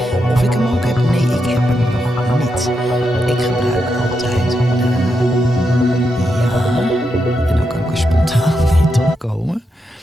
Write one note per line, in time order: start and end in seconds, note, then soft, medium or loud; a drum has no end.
0.00 7.38 B2 medium
0.00 0.07 B2 medium
0.00 7.38 B3 medium
0.00 7.39 F#4 medium
0.00 3.53 D5 medium
0.00 7.39 F#5 medium
0.00 0.73 A5 medium
0.11 0.23 F#2 medium
0.11 7.38 F#4 medium
0.24 0.31 B2 medium
0.36 0.43 B2 loud
0.48 0.59 B2 loud
0.58 0.67 B2 medium
0.58 8.59 F#5 medium
0.72 0.83 F#2 medium
0.84 0.92 B2 medium
0.96 1.04 B2 loud
1.09 1.19 B2 loud
1.21 1.28 B2 medium
1.33 1.44 F#2 medium
1.45 1.52 B2 medium
1.57 1.64 B2 medium
1.69 1.80 B2 loud
1.81 1.88 B2 medium
1.93 2.04 F#2 medium
2.05 2.12 B2 medium
2.17 2.25 B2 medium
2.29 2.40 B2 loud
2.42 2.49 B2 medium
2.54 2.65 F#2 medium
2.66 2.73 B2 medium
2.78 2.85 B2 loud
2.90 3.01 B2 medium
3.02 3.09 B2 medium
3.15 3.25 F#2 medium
3.27 3.34 B2 medium
3.38 3.46 B2 loud
3.38 9.15 E5 medium
3.51 3.61 B2 loud
3.63 3.70 B2 medium
3.75 3.86 F#2 medium
3.87 3.94 B2 medium
3.99 4.06 B2 medium
4.11 4.22 B2 loud
4.23 4.30 B2 medium
4.35 4.46 F#2 medium
4.48 4.55 B2 medium
4.60 4.67 B2 loud
4.72 4.82 B2 loud
4.84 4.91 B2 medium
4.96 5.07 F#2 medium
5.08 5.15 B2 medium
5.20 5.27 B2 medium
5.32 5.43 B2 loud
5.44 5.51 B2 medium
5.56 5.67 F#2 medium
5.69 5.76 B2 medium
5.81 5.88 B2 loud
5.93 6.03 B2 loud
6.05 6.12 B2 medium
6.17 6.28 F#2 medium
6.29 6.36 B2 medium
6.41 6.48 B2 loud
6.53 6.64 B2 loud
6.65 6.76 B2 medium
6.77 6.84 B2 medium
6.90 6.94 B2 loud
7.02 7.06 D3 medium
7.14 7.21 F#2 medium
7.26 7.36 B2 medium
7.38 7.45 E2 loud
7.38 9.15 E3 medium
7.38 9.15 B4 medium
7.38 9.15 B5 medium
7.38 shaker soft
7.47 7.61 E2 medium
7.47 9.15 B3 medium
7.47 high tom soft
7.47 shaker soft
7.56 9.15 G4 medium
7.62 7.69 E3 medium
7.62 shaker medium
7.74 7.85 B2 medium
7.74 shaker soft
7.86 7.93 E3 medium
7.86 shaker soft
7.95 8.05 E2 loud
7.95 9.15 B5 medium
7.95 shaker soft
8.10 8.21 E2 loud
8.10 shaker medium
8.22 8.30 E3 medium
8.22 shaker soft
8.35 8.45 B2 medium
8.35 high tom soft
8.35 shaker soft
8.47 8.54 E3 medium
8.47 shaker soft
8.59 8.66 E2 loud
8.59 shaker medium
8.71 8.82 E2 loud
8.71 shaker soft
8.83 8.90 E3 medium
8.83 shaker soft
8.95 9.06 B2 medium
8.95 shaker soft
9.07 9.14 E3 medium
9.07 shaker medium